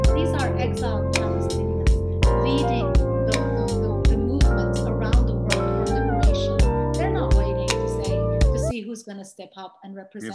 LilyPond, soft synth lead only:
\new Staff \with { instrumentName = "Soft synth lead" } { \time 6/8 \key bes \lydian \tempo 4. = 55 c''8. a'16 c''4 r4 | r8 f''16 des''16 c''8 bes'8 a'16 g'8.~ | g'16 r4. r16 g''16 f''16 des''8 | bes'8 a'16 c''4 r16 d''8 c''16 e''16 | }